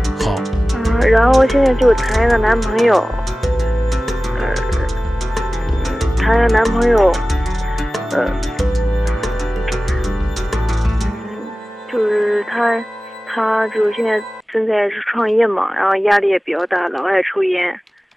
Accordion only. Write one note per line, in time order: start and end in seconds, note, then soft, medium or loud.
0.00 0.82 A3 medium
0.00 0.82 G4 medium
0.00 0.82 B4 medium
0.00 0.82 D5 medium
0.85 5.97 A3 medium
0.85 8.55 A4 medium
0.85 5.97 B4 medium
0.85 5.97 C5 medium
6.01 8.57 D4 medium
6.01 8.56 F#4 medium
8.59 11.15 A3 medium
8.59 11.15 G4 medium
8.59 11.15 B4 medium
8.59 11.15 D5 medium
11.17 14.40 A2 medium
11.17 14.40 A3 medium
11.17 14.40 B4 medium
11.17 14.40 C5 medium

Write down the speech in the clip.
好，嗯，然后我现在就谈一个男朋友，呃，嗯，谈一个男朋友，呃，嗯，就是他，他就是现在正在创业嘛，然后压力也比较大，老爱抽烟，